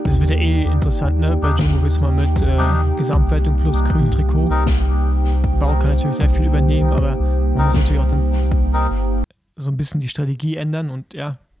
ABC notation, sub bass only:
X:1
M:4/4
L:1/16
Q:"Swing 16ths" 1/4=78
K:Cm
V:1 name="Sub bass" clef=bass
E,,3 E,, z E,,2 E,,8 z | C,,3 C,, z C,,2 C,,8 z | C,,3 C,, z C,,2 C,,3 C,,4 G,,,2 |]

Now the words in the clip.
Es wird ja eh interessant, ne? Bei Jumbo Visma mit äh, Gesamtwertung plus grünem Mhm. Trikot. Wout kann natürlich sehr viel übernehmen, aber man muss natürlich auch dann so ein bisschen die Strategie ändern und ja,